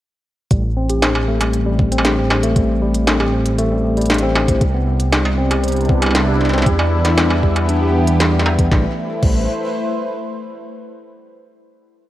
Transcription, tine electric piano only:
0.51 0.62 G3 medium
0.77 0.88 C4 loud
0.89 1.01 G4 loud
1.02 1.14 C5 medium
1.28 1.40 A3 medium
1.41 1.48 G3 medium
1.66 1.78 G3 loud
1.92 2.03 C4 medium
2.05 2.16 G4 loud
2.18 2.29 C5 medium
2.43 2.55 A3 loud
2.56 2.63 G3 medium
2.82 2.93 G3 medium
3.07 3.19 C4 medium
3.20 3.32 G4 loud
3.33 3.44 C5 medium
3.59 3.71 A3 loud
3.71 3.78 G3 medium
3.97 4.08 G3 loud
4.23 4.34 C4 loud
4.35 4.47 G4 loud
4.48 4.60 C5 medium
4.74 4.86 B3 loud
4.87 4.94 G3 medium
5.12 5.24 G3 medium
5.38 5.50 C4 loud
5.51 5.62 G4 medium
5.64 5.75 C5 medium
5.89 6.02 B3 loud
6.02 6.09 G3 medium
6.28 6.39 G3 loud
6.53 6.65 C4 loud
6.66 6.78 G4 loud
6.79 6.91 D5 medium
7.05 7.17 B3 loud
7.18 7.24 G3 medium
7.43 7.55 G3 loud
7.69 7.80 D4 loud
7.82 7.93 G4 loud
7.95 8.06 D4 medium
8.20 8.32 G3 medium
8.33 8.44 G3 medium
8.59 8.70 B3 loud
8.72 8.86 G3 medium
9.23 9.47 G3 medium

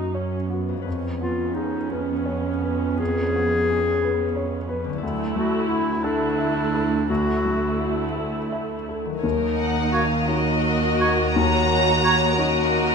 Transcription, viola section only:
0.00 0.12 D#4 soft
0.14 0.50 C#4 soft
0.50 0.85 B3 soft
0.85 4.98 B3 soft
0.85 4.98 C#4 soft
5.02 5.99 A3 soft
5.02 5.99 E4 soft
6.03 7.07 A3 medium
6.03 7.07 E4 medium
7.09 9.00 A3 soft
7.09 9.00 E4 soft
9.24 10.24 A#3 soft
9.24 10.24 D#4 soft
10.27 12.34 A#3 soft
10.27 11.35 F#4 soft
11.36 12.36 F#4 medium
12.37 12.94 A#3 medium
12.37 12.94 F#4 medium

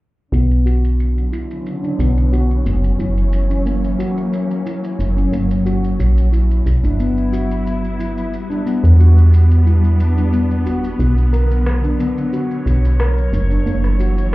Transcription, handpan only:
0.33 0.43 B3 medium
0.66 1.31 F#4 medium
1.32 1.49 E4 medium
1.83 1.98 D4 medium
1.99 2.09 B3 medium
2.32 2.98 F#4 medium
2.99 3.16 E4 medium
3.50 3.65 C#4 medium
3.66 3.76 A#3 medium
3.99 4.64 F#4 medium
4.66 4.83 E4 medium
5.17 5.32 C#4 medium
5.32 5.43 A#3 medium
5.66 6.31 F#4 medium
6.33 6.49 E4 medium
6.84 6.98 D4 medium
6.99 7.09 B3 medium
7.33 7.98 F#4 medium
7.99 8.16 E4 medium
8.50 8.65 D4 medium
8.66 8.76 B3 medium
8.99 9.64 F#4 medium
9.66 9.83 E4 medium
10.17 10.32 D4 medium
10.33 10.43 B3 medium
10.66 10.99 F#4 medium
11.33 11.50 A#4 medium
11.84 11.99 D4 medium
11.99 12.09 B3 medium
12.33 12.98 F#4 medium
13.00 13.16 A#4 medium
13.50 13.65 D4 medium
13.66 13.76 A#3 medium
14.00 14.35 F#4 medium

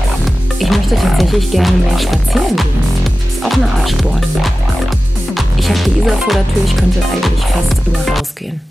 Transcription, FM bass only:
0.17 0.38 D#1 medium
1.56 1.77 F2 loud
2.13 2.24 F1 loud
2.72 3.17 F1 loud
3.89 4.10 D#1 loud
5.39 5.60 F1 loud
5.62 5.84 F2 loud
5.85 5.96 F1 loud
6.44 6.89 F1 loud
7.61 7.82 D#1 loud

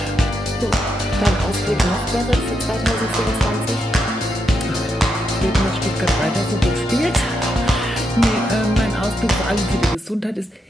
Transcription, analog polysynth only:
0.00 0.16 A#3 medium
0.00 0.16 D4 medium
0.00 0.16 G4 medium
0.00 0.16 F5 loud
0.19 0.97 A#3 medium
0.19 0.96 D4 medium
0.19 0.97 G4 medium
0.19 0.97 D5 loud
1.00 1.50 A#3 medium
1.00 1.50 D4 medium
1.00 1.50 G4 medium
1.00 1.50 D5 medium
1.53 2.31 A#3 medium
1.53 2.31 D4 medium
1.53 2.31 G4 medium
1.53 2.31 F5 loud
2.34 3.11 C4 medium
2.34 3.11 F4 medium
2.34 3.11 A4 medium
2.34 3.11 D#5 loud
3.14 3.64 C4 medium
3.14 3.64 F4 medium
3.14 3.64 A4 medium
3.14 3.64 D#5 medium
3.68 4.45 C4 medium
3.68 4.45 F4 medium
3.68 4.45 A4 medium
3.68 4.45 F5 medium
4.48 5.25 C4 medium
4.48 5.25 F4 medium
4.48 5.25 A4 medium
4.48 5.25 D#5 loud
5.28 5.79 C4 medium
5.28 5.79 F4 medium
5.28 5.79 A4 medium
5.28 5.79 D#5 medium
5.82 6.59 C4 medium
5.82 6.59 F4 medium
5.82 6.59 A4 medium
5.82 6.59 F5 loud
6.62 7.39 C4 medium
6.62 7.39 F4 medium
6.62 7.39 A#4 medium
6.62 7.39 F5 loud
7.42 7.93 C4 medium
7.42 7.93 F4 medium
7.42 7.93 A#4 medium
7.42 7.93 F5 medium
7.96 8.73 C4 medium
7.96 8.73 F4 medium
7.96 8.73 A#4 medium
7.96 8.73 G5 loud
8.77 9.54 C4 medium
8.77 9.54 F4 medium
8.77 9.54 A#4 medium
8.77 9.54 F5 loud
9.57 9.95 C4 medium
9.57 9.95 F4 medium
9.57 9.95 A#4 medium
9.57 9.95 F5 medium

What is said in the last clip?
So. Dein Ausblick noch, Berit, für 2024? Beten, dass Stuttgart weiter so gut spielt. Nee, äh, mein Ausblick vor allem für die Gesundheit ist,